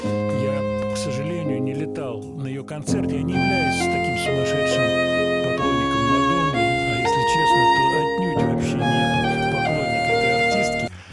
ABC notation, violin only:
X:1
M:6/8
L:1/8
Q:3/8=44
K:Fm
V:1 name="Violin"
c3 z3 | z g f e3 | d2 f b3 | z a g f3 |]